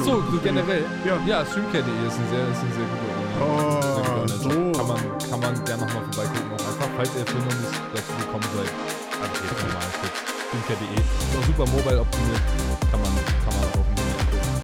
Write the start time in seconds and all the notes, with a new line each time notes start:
Already playing: F3 G#3 C4 G#4 C5 C6
0.13 D6
0.20 C6
0.27 D6
0.70 G6
1.51 F6
1.74 F3 A#3 D4 G4 D5
2.66 swell
3.59 D#3 C4 D4 G4 C5 D#6, clap, riser, cabasa
3.71 cabasa
3.82 F6, open hi-hat, cabasa
3.93 D#3 C4 D4 G4 C5, cabasa
4.05 D6, clap, cabasa
4.28 open hi-hat, cabasa
4.39 D#3 C4 D4 G4 D5, cabasa
4.51 D6, clap, cabasa
4.74 D#3 C4 D4 G4 C5 C6, open hi-hat, cabasa
4.86 cabasa
4.97 clap, cabasa
5.09 D#3 C4 D4 G4 D5
5.20 open hi-hat, cabasa
5.32 cabasa
5.43 D#3 C4 D4 G4 C5 F6, clap, cabasa
5.55 cabasa
5.66 G6, open hi-hat, cabasa
5.78 D#3 C4 D4 G4 C5, cabasa
5.89 D#6, clap, cabasa
6.13 open hi-hat, cabasa
6.24 D#3 C4 D4 G4 D5, cabasa
6.36 D#6, clap, cabasa
6.59 D#3 C4 D4 G4 C5 D6, open hi-hat, cabasa
6.71 cabasa
6.82 clap, cabasa
6.93 D#3 C4 D4 G4 D5
7.05 open hi-hat, cabasa
7.17 cabasa
7.28 D#3 A#3 C4 G#4 C5 D#6, clap, cabasa
7.40 cabasa
7.51 F6, clap, open hi-hat, cabasa
7.63 D#3 A#3 C4 G#4 C5, cabasa
7.74 D#6, clap, cabasa
7.97 clap, open hi-hat, cabasa
8.09 D#3 A#3 C4 G#4 D#5, cabasa
8.20 D#6, clap, cabasa
8.43 D#3 A#3 C4 G#4 C5 D6, clap, open hi-hat, cabasa
8.55 cabasa
8.66 clap, cabasa
8.78 D#3 A#3 C4 G#4 D#5
8.89 clap, open hi-hat, cabasa
9.02 cabasa
9.12 D#3 A#3 C4 G4 G#4 C5 D#6, clap, noise sweep, cabasa
9.24 clap, cabasa
9.36 F6, clap, open hi-hat, cabasa
9.47 D#3 A#3 C4 G#4 C5, clap, cabasa
9.59 D#6, clap, cabasa
9.70 clap
9.82 clap, open hi-hat, cabasa
9.93 D#3 A#3 C4 G#4 D#5, clap, cabasa
10.05 D#6, clap, cabasa
10.16 clap, cabasa
10.28 D#3 A#3 C4 G#4 C5 C6, clap, open hi-hat, cabasa
10.39 clap, cabasa
10.62 D#3 A#3 C4 G#4 D#5
10.97 C2 D#3 C4 D4 G4 C5, kick, crash, cabasa
11.09 cabasa
11.20 C2, open hi-hat, ride, cabasa
11.32 D#3 C4 D4 G4 C5, cabasa
11.43 C2, kick, clap, cabasa
11.56 cabasa
11.66 C2, open hi-hat, ride, cabasa
11.78 D#3 C4 D4 G4 D5, cabasa
11.90 C2, kick, cabasa
12.12 C2 D#3 C4 D4 G4 C5, open hi-hat, ride, cabasa
12.25 cabasa
12.36 G1, kick, clap, cabasa
12.47 D#3 C4 D4 G4 D5, cabasa
12.59 C2, open hi-hat, ride, cabasa
12.71 cabasa
12.82 C2 D#3 C4 D4 G4 C5, kick, cabasa
12.94 cabasa
13.05 C2, open hi-hat, ride, cabasa
13.16 D#3 C4 D4 G4 C5, cabasa
13.28 C2, kick, clap, cabasa
13.40 cabasa
13.51 C2, open hi-hat, ride, cabasa
13.62 D#3 C4 D4 G4 D5, cabasa
13.74 C2, kick, cabasa
13.97 C2 D#3 C4 D4 G4 C5, open hi-hat, ride, cabasa
14.09 cabasa
14.20 G1, kick, clap, cabasa
14.32 D#3 C4 D4 G4 D5, cabasa
14.43 C2, open hi-hat, ride, cabasa
14.55 cabasa